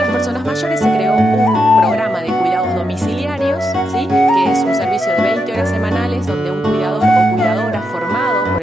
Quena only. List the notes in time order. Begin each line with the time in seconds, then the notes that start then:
Already playing: D5
0.45 D5
0.65 E5
0.82 F#5
1.01 F#5
1.37 F#5
1.47 B5
1.54 A5
1.91 E5
2.28 F#5
3.37 C#5
3.57 E5
3.75 F#5
3.93 F#5
4.11 F#5
4.29 A#5
4.46 F#5
4.65 E5
4.82 F#5
5.00 E5
5.36 D5
5.55 D5
7.01 F#5
7.38 E5
7.56 D5
7.74 B4